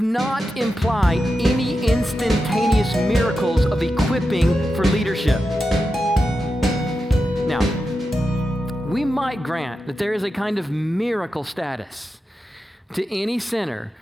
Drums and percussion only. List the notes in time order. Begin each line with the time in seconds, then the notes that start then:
0.18 snare
0.39 snare
0.61 snare
0.82 mid tom
1.03 kick, snare
1.24 snare
1.45 kick, snare, hi-hat pedal
1.66 snare
1.77 snare
1.87 kick, snare
2.08 snare
2.19 snare
2.30 kick, snare, hi-hat pedal
2.51 snare
2.62 snare
2.72 kick, snare
2.94 snare
3.15 kick, snare, hi-hat pedal
3.36 snare
3.46 snare
3.56 kick, snare
3.78 snare
3.99 kick, snare, hi-hat pedal
4.20 snare
4.31 snare
4.41 kick, snare
4.63 snare
4.84 kick, snare, hi-hat pedal
5.06 snare
5.16 snare
5.27 kick, snare
5.49 snare
5.71 kick, snare, hi-hat pedal
5.94 snare
6.05 snare
6.16 kick, snare
6.39 snare
6.63 kick, snare, hi-hat pedal
6.86 snare
6.99 snare
7.11 kick, snare
7.35 snare
7.48 snare
7.60 kick, snare, hi-hat pedal
7.86 snare
7.99 snare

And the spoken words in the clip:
not imply any instantaneous miracles of equipping for leadership. Now, we might grant that there is a kind of miracle status to any sinner